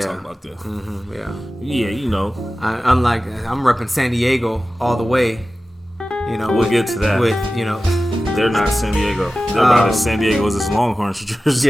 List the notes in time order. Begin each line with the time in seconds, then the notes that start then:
0.44 F2
1.25 F2 D3 G3 C4 F4
1.69 D#3 G#3 C#4 F#4
2.08 F2
2.36 D#3 G#3 C#4 F4
2.90 F2
3.72 F2
4.55 F2
4.84 D#3 G#3 C#4 F4
5.37 F2
6.00 G4
6.11 G#4
6.20 F2
6.47 D#3 G#3 D4 G4
6.61 A#2, brush sweep, kick, snare
6.89 F4
7.01 G2 D4, kick, snare, hi-hat pedal
7.23 F4
7.29 G4, snare
7.42 G#2, brush sweep, kick, snare
7.84 F2 F4, kick, snare, hi-hat pedal
8.11 C3 F3 A#3 D#4, snare
8.25 D2 G4, brush sweep, kick, snare
8.54 G#4
8.65 A#1, kick, snare, hi-hat pedal
8.93 A#4, kick, ride
9.07 C2, brush sweep
9.35 G#4, muted upright bass stroke
9.47 D2, kick, snare, hi-hat pedal
9.75 F3 A#3 D#4 G4, snare
9.89 D#2, brush sweep, kick, snare
10.19 F4
10.29 D#2 F3 A#3 C#4 D#4 G4, kick, snare, hi-hat pedal
10.60 G4
10.70 C#2, brush sweep, kick, snare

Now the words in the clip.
we talk about this. mhm, yeah Yeah, you know. I, unlike i'm repping san diego all the way you know We'll with- get to that. with you know They're not San Diego. They're about Um, as San Diego as this Longhorns jersey.